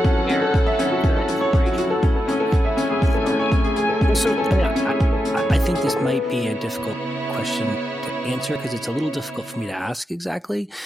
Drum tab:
HH |x-x-x-x-x-x-xxx-|x-x-x-x-x-x-xxx-|x-x-x-x-x-xxxxx-|----------------|
BD |o---o---o---o---|o---o---o---o---|o---o---o---o---|----------------|

HH |----------------|
BD |----------------|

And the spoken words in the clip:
where kind of the inspiration for the book started? Well, so I, mean, I, I think this might be a difficult question to answer because it's a little difficult for me to ask exactly.